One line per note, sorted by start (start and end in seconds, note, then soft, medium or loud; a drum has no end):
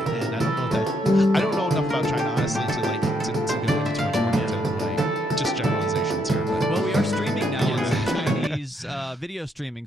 0.00 0.38 E3 medium
0.00 0.52 C#4 medium
0.00 0.52 E4 medium
0.00 0.67 A4 medium
0.06 0.41 A#4 medium
0.06 pandeiro medium
0.21 pandeiro medium
0.40 0.69 E3 medium
0.40 1.03 A3 medium
0.40 0.72 A4 medium
0.40 pandeiro medium
0.57 pandeiro soft
0.71 1.02 A3 medium
0.71 1.00 C#4 medium
0.71 1.01 E4 medium
0.71 1.01 A4 medium
0.71 1.19 C#5 medium
0.71 pandeiro medium
0.86 pandeiro medium
1.05 1.68 E3 medium
1.05 1.35 G3 medium
1.05 1.50 C#4 medium
1.05 1.50 E4 medium
1.05 1.50 A4 medium
1.05 pandeiro medium
1.23 pandeiro soft
1.37 1.67 E3 medium
1.37 2.99 D5 medium
1.37 pandeiro medium
1.52 1.98 C4 medium
1.52 1.98 F4 medium
1.52 1.98 A4 medium
1.52 pandeiro medium
1.71 2.27 D3 medium
1.71 2.34 D3 medium
1.71 pandeiro medium
1.89 2.11 A#4 medium
1.89 pandeiro soft
2.03 2.47 C4 medium
2.03 2.48 F4 medium
2.03 2.48 A4 medium
2.03 2.38 A4 medium
2.03 pandeiro medium
2.18 2.55 G4 medium
2.18 pandeiro medium
2.36 2.99 A2 medium
2.36 2.65 A2 medium
2.36 2.69 A4 medium
2.36 pandeiro medium
2.54 3.14 C4 medium
2.54 3.14 F4 medium
2.54 2.84 G4 medium
2.54 3.14 A4 medium
2.54 pandeiro soft
2.68 3.20 A4 medium
2.68 pandeiro medium
2.83 4.88 G4 medium
2.83 pandeiro medium
3.02 3.58 A2 medium
3.02 3.65 D3 medium
3.02 pandeiro medium
3.20 5.11 A4 medium
3.20 pandeiro soft
3.34 3.54 C4 medium
3.34 3.54 F4 medium
3.34 3.55 A4 medium
3.34 pandeiro medium
3.49 3.55 C5 medium
3.49 pandeiro medium
3.67 4.31 A2 medium
3.67 4.09 D3 medium
3.67 3.99 C4 soft
3.67 3.99 F4 medium
3.67 4.00 A4 medium
3.67 4.13 D5 loud
3.67 pandeiro medium
3.85 4.05 E5 medium
3.85 pandeiro soft
3.99 5.43 F5 loud
3.99 pandeiro medium
4.13 4.29 A#2 loud
4.13 4.60 D4 medium
4.13 4.60 E4 medium
4.13 4.60 A4 medium
4.13 5.73 D5 medium
4.13 pandeiro medium
4.33 4.89 A2 loud
4.33 4.96 A3 medium
4.33 pandeiro medium
4.51 pandeiro soft
4.65 pandeiro medium
4.79 5.26 D4 medium
4.79 5.26 E4 medium
4.79 5.26 A4 medium
4.79 pandeiro medium
4.98 5.27 E3 medium
4.98 5.62 E3 medium
4.98 5.44 A4 loud
4.98 pandeiro medium
5.16 pandeiro soft
5.30 5.51 D4 medium
5.30 5.51 E4 medium
5.30 5.51 A4 medium
5.30 pandeiro medium
5.45 5.50 G4 medium
5.45 pandeiro medium
5.63 6.20 E3 medium
5.63 6.27 A3 medium
5.63 5.84 D4 medium
5.63 5.84 E4 medium
5.63 6.42 A4 medium
5.63 5.84 A4 medium
5.63 pandeiro medium
5.81 pandeiro soft
5.95 6.40 D4 medium
5.95 6.40 E4 medium
5.95 6.41 A4 medium
5.95 pandeiro medium
6.10 pandeiro medium
6.29 6.72 A2 loud
6.29 6.92 E3 medium
6.29 pandeiro medium
6.47 6.91 D4 medium
6.47 6.91 E4 medium
6.47 6.91 A4 medium
6.47 pandeiro soft
6.60 8.22 D5 loud
6.60 pandeiro medium
6.76 6.91 A2 medium
6.76 pandeiro medium
6.94 7.51 G#2 loud
6.94 7.58 G#3 medium
6.94 7.15 D4 medium
6.94 7.15 E4 medium
6.94 7.16 B4 medium
6.94 pandeiro medium
7.12 7.19 B4 medium
7.12 pandeiro soft
7.26 7.59 D4 medium
7.26 7.59 E4 medium
7.26 7.47 A4 medium
7.26 7.60 B4 medium
7.26 pandeiro medium
7.41 7.65 G#4 medium
7.41 pandeiro medium
7.59 7.89 B2 medium
7.59 7.83 A4 medium
7.59 pandeiro medium
7.63 8.24 G#3 medium
7.77 8.39 D4 medium
7.77 8.40 E4 medium
7.77 7.83 G#4 medium
7.77 pandeiro soft
7.82 8.40 B4 medium
7.91 8.47 A4 medium
7.91 pandeiro medium
8.06 8.12 B4 medium
8.06 pandeiro medium
8.26 8.47 B2 loud
8.26 8.47 G#3 medium
8.26 8.47 C#5 medium
8.26 pandeiro medium
8.44 8.47 D5 medium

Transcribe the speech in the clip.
and Mm-hmm. I don't know that I don't know enough about China honestly to like to to go into too much more Yeah. detail than what I just generalizations here, but Well, we are streaming now on some Chinese uh, video streaming